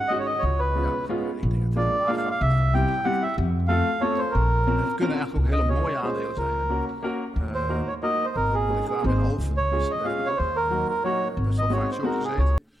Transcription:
Already playing: F#5
0.08 G#3 C#4 D#4 F#4 D#5
0.19 C#5
0.26 D#5
0.39 C#5
0.43 C#2
0.59 B4
0.75 G#3 B3 C#4 F4
1.09 G#3 B3 C#4 F4
1.43 A#1
1.76 G#3 A#3 D4 F4 D5
2.07 G#3 A#3 D4 F4 F5
2.17 F5
2.31 F5
2.41 C2 E5
2.73 G3 C4 E4 G4 G5
3.05 G3 C4 E4 G4 F#5
3.23 E5
3.38 F2
3.68 A3 C4 F4 A4 F5
4.01 A3 C4 F4 A4 C#5
4.18 C5
4.31 A#1 A#4
4.67 C4 C#4 F4 A#4
5.01 C4 C#4 F4 A#4
5.36 C#2
5.52 D#5
5.69 G#3 C#4 F4 G#4 C#5
6.03 G#3 C#4 F4 G#4 C5
6.37 C#2 A#4
6.69 A#3 C#4 F#4 A#4
7.03 A#3 C#4 F#4 A#4
7.36 D#2
7.54 C5
7.69 A#3 D#4 F#4 A#4
7.87 C#5
8.03 A#3 D#4 F#4 A#4 D#5
8.24 C5
8.36 G#1 A#4
8.54 G#4
8.69 G#3 C#4 D#4 G#4
8.88 G#4
9.02 G#1 A#3 C4 D#4 G#4 C5
9.38 C#2
9.57 C#5
9.71 G#3 C#4 F4 G#4
9.91 D#5
10.05 G#3 C#4 F4 G#4 F5
10.26 C#5
10.37 D#2 C5
10.56 A#4
10.70 F#3 A#3 D#4 F#4
10.89 A#4
11.04 F#3 A#3 D#4 F#4 C#5
11.37 G#1
11.58 D#5
11.70 G#3 C4 D#4 F#4 C#5
11.91 C5
12.03 G#3 C4 D#4 F#4 A#4
12.24 G#4
12.38 C#2 C#5

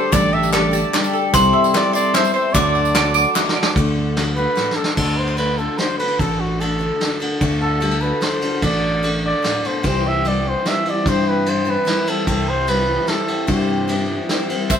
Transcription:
Already playing: D2 D3 G3 A3 D4 G4 A4 C5 D5 E5 A5 D6
0.11 A1 D2 D3 G3 A3 D4 G4 A4 D5, kick, clap, closed hi-hat, tambourine
0.24 tambourine
0.33 D5 E5
0.43 clap, tambourine
0.52 G3 A3 D4 G4 A4 D5, snare, clap, closed hi-hat
0.71 D4 G4 A4 A5, tambourine
0.93 G3 A3 D4 G4 A4 D5, snare, clap, closed hi-hat
1.04 tambourine
1.13 A4, tambourine
1.32 C2 C3 E3 G3 C4 E4 A4 C5 C6, kick, clap, closed hi-hat, tambourine
1.44 tambourine
1.53 E5
1.64 clap, tambourine
1.74 G3 C4 E4 A4 C5 D5, snare, clap, closed hi-hat
1.93 G3 C4 E4 A4 D5 C6, tambourine
2.13 G3 B3 C4 E4 A4 C5 E5, snare, clap, closed hi-hat
2.18 A4
2.24 tambourine
2.34 C5, tambourine
2.53 D2 D3 F#3 A3 D4 F#4 A4 D5 D6, kick, clap, closed hi-hat, tambourine
2.66 clap
2.75 F#5, clap, tambourine
2.85 tambourine
2.94 F#3 A3 D4 F#4 A4 D5, snare, clap, closed hi-hat
3.05 tambourine
3.14 F#5 D6, tambourine
3.34 F#3 A3 D4 A4 D5 E5 F#5, snare, clap, tambourine
3.38 D4 F#4 A4
3.46 snare, clap
3.56 D5
3.63 snare, tambourine
3.67 clap
3.76 D2 D3 A3 D4 F#4 A4, kick, ride
3.98 D4
4.16 D3 A3 D4 F#4 A4, snare, ride
4.36 A3 D4 F#4 A4 B4
4.55 A2 A3 D4 F#4 A4, snare
4.71 snare
4.76 A3 D4 F#4 A4
4.84 snare
4.97 D2 D3 A3 D4 F#4 A4, kick, crash
5.17 B3 C5
5.28 D4
5.37 A3 D4 F#4 A4 B4, ride
5.58 D3 D4 F#4 A4
5.78 A3 D4 F#4 A4 C5, snare, ride
5.99 B3 D4 F#4 A4 B4, ride
6.08 D4
6.19 A1 D2 D3 A3 D4 F#4 A4, kick, ride
6.39 D4 F#4
6.60 A3 D4 F#4 A4, ride
6.79 D3 D4 F#4 A4
7.01 A3 D4 F#4 A4, snare, ride
7.20 D4 F#4 A4, ride
7.41 D2 D3 A3 D4 F#4 A4, kick, ride
7.61 D4 A4
7.80 G3 A3 D4 F#4 A4, ride
7.91 A3
8.01 D3 D4 F#4 A4 B4
8.21 A3 D4 F#4 A4 C5, snare, ride
8.41 D4 F#4 A4, ride
8.62 A1 D2 D3 A3 D4 F#4 A4 D5, kick, ride
8.84 D4
9.03 A3 D4 F#4 A4, ride
9.24 D3 D4 D5
9.42 A2 A3 D4 F#4 A4, snare, ride
9.64 B2 C5, ride
9.83 C2 C3 E3 G3 C4 E4 C5, kick, ride
10.05 C4 E5
10.25 G3 C4 E4 C5 D5, ride
10.45 E3 C4 C5
10.65 G3 C4 E4 C5 E5, snare, ride
10.85 C4 E4 C5, ride
10.90 G3 D5
11.05 G2 C3 E3 G3 C4 E4 C5, kick, ride
11.26 C4 B4
11.46 G3 C4 E4 C5, ride
11.65 E3 G3 C4 E4 C5
11.70 B4
11.85 G3 C4 E4 C5, snare, ride
12.06 G3 C4 E4 A4 C5, ride
12.27 C2 C3 E3 G3 C4 E4 A4 C5, kick, ride
12.49 C4 C5
12.67 G3 C4 E4 B4, ride
12.89 E3 C4
13.07 G3 C4 E4 A4 C5, snare, ride
13.28 C4, ride
13.47 G2 C3 E3 G3 C4 E4 G4 C5, kick, ride
13.70 C4
13.88 G3 C4 E4 C5, ride
14.10 E3 C4
14.29 G3 C4 E4 C5, snare, ride
14.49 G3 C4 E4 C5, ride
14.70 C2 C3 E3 G3 C4 E4 C5 E5, kick, clap, ride, tambourine

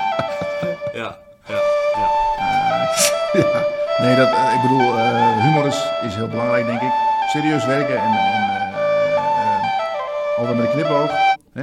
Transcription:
0.00 G5
0.12 E5
0.28 D5
1.49 D5
1.94 A5
2.41 G5
2.70 E5
2.99 D5
3.13 E5
3.28 D5
3.88 E5
4.33 A5
4.80 G5
4.94 G5
5.10 A5
5.40 G5
5.56 D5
5.72 E5
6.33 D5
6.78 A5
7.22 G5
7.46 G5
7.52 E5
7.82 D5
7.97 A5
8.13 G5
8.74 D5
9.18 A5
9.63 G5
9.79 E5
9.94 D5
9.99 C5
10.08 D5
10.45 E5
10.52 D5
10.85 E5
11.12 G5

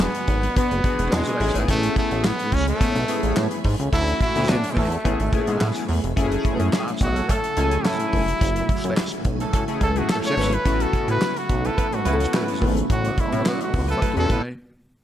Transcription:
Already playing: B3 D4 F#4 G#4 D5 F#5 G#5
0.00 B3, snare, clap
0.15 closed hi-hat
0.28 G#1, kick, closed hi-hat
0.43 closed hi-hat
0.56 B3 D4 F#4 B4, kick, closed hi-hat
0.71 F#1, closed hi-hat
0.84 B3 D4 F#4 G#4, kick, closed hi-hat
0.99 E1, closed hi-hat
1.12 E2 G#3, snare, clap
1.27 closed hi-hat
1.40 A1 A3 B3 C#4 E4 G#4 C#5 B5, open hi-hat
1.55 G#1, closed hi-hat
1.68 A1 A3, kick, closed hi-hat
1.83 closed hi-hat
1.96 A3, kick, closed hi-hat
2.11 A1, closed hi-hat
2.24 B3, snare, clap
2.39 closed hi-hat
2.52 C#2 C#4, kick, closed hi-hat
2.68 A3, closed hi-hat
2.80 B3 C#4 E4 G#4, kick, closed hi-hat
2.95 B1, closed hi-hat
3.08 B3 C#4 E4 G#4, closed hi-hat
3.23 A1, closed hi-hat
3.37 A2, snare, clap
3.51 closed hi-hat
3.64 G#2, kick, open hi-hat
3.80 C#2, closed hi-hat
3.92 D2 F#3 A3 C#4 E4 F#4 A4 C#5 E5 C#6, kick, closed hi-hat
4.08 closed hi-hat
4.21 E4, kick, closed hi-hat
4.36 D2, closed hi-hat
4.49 D4, snare, clap
4.64 closed hi-hat
4.71 G#3
4.77 E2 F#3 A3 E4 A4, kick, open hi-hat
4.92 closed hi-hat
5.04 A1 A3 B3 C#4 E4 G#4 G#5, kick, closed hi-hat
5.20 G#1, closed hi-hat
5.32 B3 C#4 E4 G#4, kick, closed hi-hat
5.47 G#2, closed hi-hat
5.61 A2, snare, clap
5.75 closed hi-hat
5.88 E2, open hi-hat
6.04 F1, closed hi-hat
6.16 F#1 C#3 F#3 A3 C#4 E4 F#4 G#4, kick, closed hi-hat
6.32 closed hi-hat
6.45 kick, closed hi-hat
6.60 F#2, closed hi-hat
6.73 snare, clap
6.88 closed hi-hat
7.01 B1 F#4, kick, closed hi-hat
7.16 E3 A3 C#4 A4, closed hi-hat
7.29 E3 A3 C#4 A4, kick, closed hi-hat
7.44 closed hi-hat
7.57 C#2 E3 A3 C#4 E4 A4 G#5, closed hi-hat
7.71 closed hi-hat
7.85 E3 A3 C#4 E4 A4, snare, clap
8.00 closed hi-hat
8.13 F1, kick, open hi-hat
8.28 closed hi-hat
8.41 F#1 G#5, kick, closed hi-hat
8.56 closed hi-hat
8.69 kick, closed hi-hat
8.84 F#2, closed hi-hat
8.97 snare, clap
9.12 closed hi-hat
9.25 B1, kick, closed hi-hat
9.40 E3 A3 C#4 A4, closed hi-hat
9.53 E3 A3 C#4 A4, kick, closed hi-hat
9.68 A3 C#4 E4 G#4, closed hi-hat
9.81 C#2 E3 A3 C#4 A4, kick, closed hi-hat
9.95 A3 C#4 E4 F#4 G#4, closed hi-hat
10.09 E3 A3 C#4 A4, snare, clap
10.24 A3 C#4 E4 G#4 C#5, closed hi-hat
10.37 G#1 A3 C#4 E4 B4, open hi-hat
10.53 B4, closed hi-hat
10.65 A1 F#3 B3 C#4 E4 F#4, kick, closed hi-hat
10.80 A4, closed hi-hat
10.93 kick, closed hi-hat
11.08 A2 B4, closed hi-hat
11.22 snare, clap
11.37 F#4, closed hi-hat
11.49 B1, kick, closed hi-hat
11.64 F#3 B3 E4 A4 B4, closed hi-hat
11.77 F#3 B3 E4 B4, kick, closed hi-hat
11.93 F#4, closed hi-hat
12.05 C#2 F#3 B3 C#4 E4 G#4 B4, closed hi-hat
12.13 A4
12.20 closed hi-hat
12.33 F#3 B3 E4 B4, snare, clap
12.48 closed hi-hat
12.61 G#1, kick, open hi-hat
12.77 closed hi-hat
12.90 A1 C#4 F#4, kick, closed hi-hat
13.05 closed hi-hat
13.18 E4, kick, closed hi-hat
13.32 A2, closed hi-hat
13.46 F#4, snare, clap
13.61 F#4, closed hi-hat
13.74 C#2, kick, open hi-hat
13.88 F#3 B3 E4 A4 B4, closed hi-hat
14.01 F#3 B3 E4 B4, kick, closed hi-hat
14.16 E2 B3 C#4 E4 F#4 A4, closed hi-hat
14.30 A1 F#3 B3 E4 B4, kick, closed hi-hat

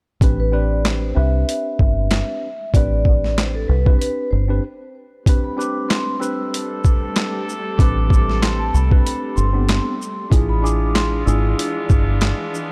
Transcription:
0.21 A1 C4 D4 G4 B4, kick, closed hi-hat
0.40 B4
0.52 C4 D4 G4 B4 D5
0.85 C5, snare, clap, closed hi-hat
1.15 C2 C4 D4 G4 B4 E5
1.49 closed hi-hat
1.79 G1, kick
2.11 snare, clap, closed hi-hat
2.74 A1 C4 D4 G4 B4 D5, kick, closed hi-hat
3.05 D5, kick
3.24 snare
3.37 C5, snare, clap, closed hi-hat
3.55 A4
3.68 C2 B4
3.85 C4 D4 G4 B4, kick
3.99 B4, closed hi-hat
4.31 G1 C5
4.49 C4 D4 G4 B4
5.26 C3 G3 A3 C4 D4 G4 B4, kick, closed hi-hat
5.44 B5
5.57 C4 D4 G4 B4 D6, shaker
5.89 C6, snare, clap, closed hi-hat
6.20 C4 D4 G4 B4 E6, shaker
6.54 D4 A4, closed hi-hat
6.84 kick, shaker
7.16 snare, clap, closed hi-hat
7.49 shaker
7.78 A1 C4 D4 G4 B4 D6, kick, closed hi-hat
8.10 D6, kick, shaker
8.30 snare
8.42 C6, snare, clap, closed hi-hat
8.59 A5
8.74 C2 B5, shaker
8.90 C4 D4 G4 B4, kick
9.05 B5, closed hi-hat
9.36 G1 C6, shaker
9.53 B3 C4 D4 G4
9.69 snare, clap, closed hi-hat
10.02 shaker
10.30 A1 E3 G#3 B3 D4 E4 F4 G#4, kick, closed hi-hat
10.49 B5
10.62 D4 E4 F4 G#4 D6, shaker
10.95 C6, snare, clap, closed hi-hat
11.26 G#1 D4 E4 F4 G#4 E6, shaker
11.59 closed hi-hat
11.90 G1, kick, shaker
12.21 snare, clap, closed hi-hat
12.54 shaker

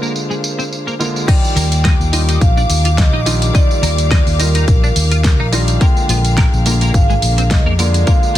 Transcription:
Already playing: D3 G#3 A#3 D4 F4 G#4 A#4 C5 F5
0.02 A#3, tambourine
0.16 tambourine
0.30 G#3, tambourine
0.44 tambourine
0.59 C4, tambourine
0.73 tambourine
0.87 A#3, tambourine
0.99 D3 G#3 A#3 F4, tambourine
1.16 tambourine
1.27 D#3 G3 D#4 F4 G4 D5 F5 G5 D6, kick, closed hi-hat, crash, tambourine
1.45 tambourine
1.56 D#2 A#3, open hi-hat, tambourine
1.72 closed hi-hat, tambourine
1.85 D#5, kick, snare, closed hi-hat, tambourine
2.00 D#2, tambourine
2.12 D#3 G3 D#4 F4, open hi-hat, tambourine
2.29 D#4, closed hi-hat, tambourine
2.41 A#1 F5, kick, closed hi-hat, tambourine
2.57 D4, tambourine
2.70 D#2, open hi-hat, tambourine
2.85 F4, closed hi-hat, tambourine
2.98 D#5, kick, snare, closed hi-hat, tambourine
3.13 A#1 D#4
3.26 D#3 G3 D4 D#4 F4, open hi-hat, tambourine
3.42 closed hi-hat, tambourine
3.53 D#3 G3 D#4 F4 D5, kick, closed hi-hat, tambourine
3.71 tambourine
3.83 D#2 A#3, open hi-hat, tambourine
3.98 closed hi-hat, tambourine
4.11 D#5, kick, snare, closed hi-hat, tambourine
4.26 D#2, open hi-hat, tambourine
4.38 D#3 G3 D#4 F4 A#4, open hi-hat, tambourine
4.55 D#4, closed hi-hat, tambourine
4.68 A#1, kick, closed hi-hat, tambourine
4.84 D4, tambourine
4.96 D#2, open hi-hat, tambourine
5.12 F4, closed hi-hat, tambourine
5.24 kick, snare, closed hi-hat, tambourine
5.40 A#1 D#4
5.52 D#3 G3 D4 D#4 F4, open hi-hat, tambourine
5.68 closed hi-hat, tambourine
5.80 D3 G#3 A#3 D4 F4 G#4 A#4 G5, kick, closed hi-hat, tambourine
5.97 tambourine
6.09 A#1 F3, open hi-hat, tambourine
6.25 closed hi-hat, tambourine
6.37 A#4, kick, snare, closed hi-hat, tambourine
6.53 A#1, tambourine
6.65 D3 G#3 A#3 F4, open hi-hat, tambourine
6.81 A#3, closed hi-hat, tambourine
6.94 G#1 F5, kick, closed hi-hat, tambourine
7.10 G#3, tambourine
7.22 A#1, open hi-hat, tambourine
7.38 C4, closed hi-hat, tambourine
7.50 D#5, kick, snare, closed hi-hat, tambourine
7.66 F2 A#3
7.79 D3 G#3 A#3 F4 D5, open hi-hat, tambourine
7.94 closed hi-hat, tambourine
8.06 D3 G#3 A#3 F4 F5, kick, closed hi-hat, tambourine
8.23 tambourine

